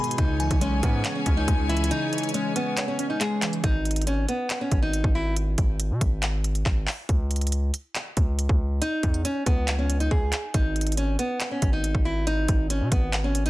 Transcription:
Already playing: synth keys G#2 B2 D#3 G#3 B3, string section B3 G#4 D#5 G#5, nylon-string guitar G#4, synth bell B5
0.04 closed hi-hat
0.11 closed hi-hat
0.18 808-style bass C#2, synth keys C#3, string section C#4 G#4 C#5 G#5, nylon-string guitar D#4, kick, closed hi-hat
0.40 synth keys E3, synth bell G#5, closed hi-hat
0.51 808-style bass B1, kick, closed hi-hat
0.61 synth keys G#3, nylon-string guitar C#4, closed hi-hat
0.83 808-style bass G#2, nylon-string guitar B3, synth keys C#4, kick, closed hi-hat
1.05 synth keys C#5, clap, closed hi-hat
1.15 nylon-string guitar C#4
1.26 808-style bass C#2, synth keys C#4, kick, closed hi-hat
1.37 nylon-string guitar D#4
1.48 808-style bass C#2, synth keys G#3, kick, closed hi-hat
1.69 synth keys E3, nylon-string guitar E4, closed hi-hat
1.77 closed hi-hat
1.84 closed hi-hat
1.91 synth keys C#3, nylon-string guitar D#4, closed hi-hat
2.13 synth keys E3, closed hi-hat
2.18 closed hi-hat
2.23 closed hi-hat
2.29 closed hi-hat
2.34 synth keys G#3, nylon-string guitar C#4, closed hi-hat
2.56 nylon-string guitar B3, synth keys C#4, closed hi-hat
2.77 synth keys C#5, clap, closed hi-hat
2.88 nylon-string guitar C#4
2.99 synth keys C#4, closed hi-hat
3.10 nylon-string guitar D#4
3.20 synth keys G#3, nylon-string guitar G#4, clap, closed hi-hat
3.42 synth keys E3, clap, closed hi-hat, open hi-hat
3.53 closed hi-hat
3.64 808-style bass G#1, nylon-string guitar D#4, kick, closed hi-hat
3.85 closed hi-hat
3.91 closed hi-hat
3.96 closed hi-hat
4.02 closed hi-hat
4.07 nylon-string guitar C#4, closed hi-hat
4.29 nylon-string guitar B3, closed hi-hat
4.50 clap, closed hi-hat
4.61 nylon-string guitar C#4
4.72 808-style bass G#1, kick, closed hi-hat
4.82 nylon-string guitar D#4
4.93 closed hi-hat
5.04 808-style bass G#1, kick
5.15 nylon-string guitar E4
5.37 closed hi-hat
5.58 808-style bass G#1, kick, closed hi-hat
5.80 closed hi-hat
5.90 808-style bass B2
6.01 808-style bass G#1, kick, closed hi-hat
6.23 clap, closed hi-hat
6.44 closed hi-hat
6.55 closed hi-hat
6.66 808-style bass G#1, kick, clap
6.87 clap, open hi-hat
7.09 808-style bass C#2, kick, closed hi-hat
7.31 closed hi-hat
7.36 closed hi-hat
7.41 closed hi-hat
7.47 closed hi-hat
7.52 closed hi-hat
7.74 closed hi-hat
7.95 clap, closed hi-hat
8.17 808-style bass C#2, kick, closed hi-hat
8.39 closed hi-hat
8.49 808-style bass C#2, kick
8.82 nylon-string guitar D#4, closed hi-hat
9.03 808-style bass E2, kick, closed hi-hat
9.14 closed hi-hat
9.25 nylon-string guitar C#4, closed hi-hat
9.46 808-style bass C#2, nylon-string guitar B3, kick, closed hi-hat
9.68 clap, closed hi-hat
9.79 nylon-string guitar C#4
9.90 closed hi-hat
10.00 nylon-string guitar D#4, closed hi-hat
10.11 808-style bass C#2, nylon-string guitar G#4, kick
10.32 clap, closed hi-hat
10.54 808-style bass G#1, nylon-string guitar D#4, kick, closed hi-hat
10.76 closed hi-hat
10.81 closed hi-hat
10.87 closed hi-hat
10.92 closed hi-hat
10.97 nylon-string guitar C#4, closed hi-hat
11.19 nylon-string guitar B3, closed hi-hat
11.40 clap, closed hi-hat
11.51 nylon-string guitar C#4
11.62 808-style bass G#1, kick, closed hi-hat
11.73 nylon-string guitar D#4
11.84 closed hi-hat
11.95 808-style bass G#1, kick
12.05 nylon-string guitar E4
12.27 nylon-string guitar D#4, closed hi-hat
12.48 808-style bass G#1, kick, closed hi-hat
12.70 nylon-string guitar C#4, closed hi-hat
12.81 808-style bass B2
12.92 808-style bass G#1, nylon-string guitar B3, kick, closed hi-hat
13.13 clap, closed hi-hat
13.24 nylon-string guitar C#4
13.35 closed hi-hat
13.46 nylon-string guitar D#4, closed hi-hat

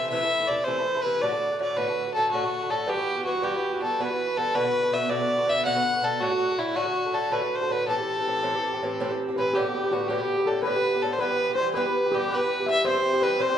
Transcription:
Already playing: bouzouki E3 A3 E4
0.10 bouzouki C3 E3 A3 E4, fiddle E5
0.22 bouzouki E3 A3 E4
0.40 bouzouki E3 A3 E4
0.48 bouzouki C3 E3 A3, fiddle D5
0.52 bouzouki E4
0.64 bouzouki C3 E3 A3, fiddle C5
0.68 bouzouki E4
0.78 bouzouki E3 A3 E4
0.95 bouzouki E3 A3 E4
1.02 bouzouki C3 E3, fiddle B4
1.06 bouzouki A3 E4
1.21 bouzouki A2 D3 A3 F#4, fiddle D5
1.32 bouzouki D3 A3 F#4
1.51 bouzouki D3 A3 F#4
1.59 bouzouki A2 D3 A3 F#4, fiddle D5
1.76 bouzouki A2 D3 A3 F#4, fiddle B4
1.88 bouzouki D3 A3 F#4
2.07 bouzouki D3 A3 F#4
2.14 bouzouki A2 D3 A3 F#4, fiddle A4
2.31 bouzouki A2 D3 A3 F#4, fiddle F#4
2.44 bouzouki D3 A3 F#4
2.61 bouzouki D3 A3 F#4
2.70 bouzouki A2 D3 A3 F#4, fiddle A4
2.86 bouzouki G2 E3 B3 F#4, fiddle G4
2.97 bouzouki E3 B3 F#4
3.15 bouzouki E3 B3 F#4
3.25 bouzouki G2 E3 B3 F#4, fiddle F#4
3.42 bouzouki G2 E3 B3 F#4, fiddle G4
3.54 bouzouki E3 B3 F#4
3.73 bouzouki E3 B3 F#4
3.81 bouzouki G2 E3 B3 F#4, fiddle A4
4.00 bouzouki G2 E3 B3 F#4, fiddle B4
4.10 bouzouki E3 B3 F#4
4.26 bouzouki E3 B3 F#4
4.37 bouzouki G2 E3 B3 F#4, fiddle A4
4.55 bouzouki B2 D3 B3 F#4, fiddle B4
4.65 bouzouki D3 B3 F#4
4.82 bouzouki D3 B3 F#4
4.91 bouzouki B2 D3 B3 F#4, fiddle E5
5.09 bouzouki B2 D3 B3 F#4, fiddle D5
5.19 bouzouki D3 B3 F#4
5.37 bouzouki D3 B3 F#4
5.46 bouzouki B2 D3 B3 F#4, fiddle E5
5.65 bouzouki B2 D3 B3 F#4, fiddle F#5
5.75 bouzouki D3 B3 F#4
5.94 bouzouki D3 B3 F#4
6.02 bouzouki B2 D3 B3 F#4, fiddle A4
6.20 bouzouki A2 D3 A3 F#4, fiddle F#4
6.31 bouzouki D3 A3 F#4
6.49 bouzouki D3 A3 F#4
6.58 bouzouki A2 D3 A3 F#4, fiddle E4
6.75 bouzouki A2 D3 A3 F#4, fiddle F#4
6.85 bouzouki D3 A3 F#4
7.04 bouzouki D3 A3 F#4
7.12 bouzouki A2 D3 A3 F#4, fiddle A4
7.30 bouzouki A2 D3 A3 F#4, fiddle B4
7.41 bouzouki D3 A3 F#4
7.55 fiddle C5
7.61 bouzouki D3 A3 F#4
7.69 bouzouki A2 D3 A3 F#4, fiddle B4
7.88 bouzouki A2 E3 C4 G4, fiddle A4
7.99 bouzouki E3 C4 G4
8.17 bouzouki E3 C4 G4
8.27 bouzouki A2 E3 C4 G4
8.43 bouzouki A2 E3 C4 G4
8.55 bouzouki E3 C4 G4
8.73 bouzouki E3 C4 G4
8.82 bouzouki A2 E3 C4 G4
9.00 bouzouki A2 E3 C4 G4
9.10 bouzouki E3 C4 G4
9.28 bouzouki E3 C4 G4
9.36 bouzouki A2 E3 C4 G4, steel pan B4, fiddle B4
9.53 bouzouki A2 D3 B3 G4, steel pan G4, fiddle G4
9.65 bouzouki D3 B3 G4
9.75 steel pan G4
9.84 bouzouki D3 B3 G4
9.91 bouzouki A2 D3 B3 G4, steel pan F#4, fiddle F#4
10.08 bouzouki A2 D3 B3 G4, fiddle G4, steel pan G4
10.19 bouzouki D3 B3 G4
10.37 bouzouki D3 B3 G4
10.46 bouzouki A2 D3 B3 G4, steel pan A4, fiddle A4
10.63 bouzouki A2 D3 B3 G4, steel pan B4, fiddle B4
10.76 bouzouki D3 B3 G4
10.94 bouzouki D3 B3 G4
11.02 bouzouki A2 D3 B3 G4, fiddle A4
11.12 fiddle C5
11.19 bouzouki G2 E3 B3, steel pan B4, fiddle B4
11.23 bouzouki G4
11.31 bouzouki E3 B3 G4
11.49 bouzouki E3 B3 G4
11.55 fiddle C5, steel pan C5
11.59 bouzouki G2 E3 B3 G4
11.74 bouzouki G2 E3 B3 G4, steel pan B4, fiddle B4
11.86 bouzouki E3 B3 G4
12.05 bouzouki E3 B3 G4
12.12 bouzouki G2 E3, steel pan G4, fiddle G4
12.16 bouzouki B3 G4
12.28 bouzouki G2 E3 B3, steel pan B4
12.33 bouzouki G4, fiddle B4
12.41 bouzouki E3 B3 G4
12.59 bouzouki E3 B3 G4
12.66 bouzouki G2 E3 B3 G4, steel pan E5, fiddle E5
12.85 bouzouki G2 E3 C4 G4, steel pan C5, fiddle C5
12.95 bouzouki E3 C4 G4
13.13 bouzouki E3 C4 G4
13.21 bouzouki G2 E3 C4 G4, steel pan B4, fiddle B4
13.39 bouzouki G2 E3 C4 G4, steel pan C5, fiddle C5
13.49 bouzouki E3 C4 G4
13.54 steel pan D5

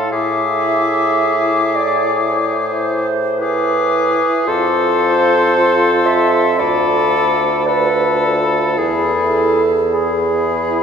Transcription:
Already playing: clarinet F5
0.12 bassoon A2, french horn E4, oboe G#4, clarinet E5, flute D6
1.76 clarinet D5
2.31 clarinet C5
3.39 french horn E4, oboe G#4, clarinet B4, flute D6
4.46 bassoon F2, french horn F4, oboe A4, clarinet C5, flute C6
6.06 clarinet E5
6.59 bassoon D2, french horn F4, oboe A4, clarinet D5, flute B5
7.67 french horn F4, oboe A4, clarinet B4, flute B5
8.78 bassoon E2, french horn E4, oboe G#4, clarinet A4, flute B5
9.92 french horn E4, oboe G#4, clarinet G#4, flute B5

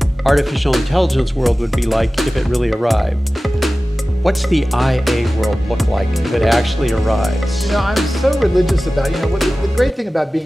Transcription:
0.01 808-style bass F#1, kick, closed hi-hat
0.19 cross-stick
0.28 kick, closed hi-hat
0.37 closed hi-hat
0.47 snare
0.56 kick
0.65 808-style bass F#1
0.74 cross-stick, snare, closed hi-hat
0.92 808-style bass C#2
1.10 closed hi-hat
1.19 808-style bass E1, cross-stick
1.46 kick, closed hi-hat
1.73 kick, cross-stick, closed hi-hat
1.82 closed hi-hat
1.92 snare, closed hi-hat
2.00 kick
2.09 808-style bass F#1
2.18 cross-stick, snare, closed hi-hat
2.28 closed hi-hat
2.36 808-style bass F#1, snare
2.45 808-style bass G#1, kick
2.55 closed hi-hat
2.73 cross-stick
2.90 808-style bass C#2, synth drone E3, kick, closed hi-hat
3.00 synth drone C#5, cross-stick
3.12 synth drone B3
3.26 synth drone G#4, closed hi-hat
3.36 snare
3.45 kalimba G#4, kick, cross-stick
3.54 808-style bass C#2, kalimba G#4
3.63 snare, closed hi-hat
3.81 808-style bass G#1
3.99 cross-stick, closed hi-hat
4.08 808-style bass B1
4.35 closed hi-hat
4.44 cross-stick
4.71 closed hi-hat
4.80 snare
4.99 808-style bass C#2, cross-stick
5.07 snare, closed hi-hat
5.25 808-style bass C#2, snare
5.43 cross-stick, closed hi-hat
5.53 kick
5.62 808-style bass A#1
5.80 808-style bass C#2, kick, closed hi-hat
5.98 cross-stick
6.16 closed hi-hat
6.25 snare
6.34 kick
6.43 808-style bass C#2, cross-stick
6.52 snare, closed hi-hat
6.70 808-style bass G#1
6.88 closed hi-hat
6.98 808-style bass B1, cross-stick
7.24 closed hi-hat
7.43 cross-stick
7.61 closed hi-hat
7.70 snare
7.79 kick
7.88 808-style bass C#2
7.97 cross-stick, snare, closed hi-hat
8.15 snare
8.33 808-style bass B1, closed hi-hat
8.42 kick, cross-stick
8.51 808-style bass G#1
8.68 808-style bass F#1, synth drone F#3, kick, closed hi-hat
8.78 cross-stick
8.97 synth drone A#3
9.05 closed hi-hat
9.14 snare
9.23 kalimba G#4, kick, cross-stick
9.32 808-style bass F#1, kalimba G#4
9.41 snare, closed hi-hat
9.59 808-style bass C#2
9.78 cross-stick, closed hi-hat
9.86 808-style bass E1

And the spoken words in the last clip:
artificial intelligence world would be like if it really arrived. What's the IA world look like if it actually arrives? You know, I'm so religious about, you know, what, the, the great thing about being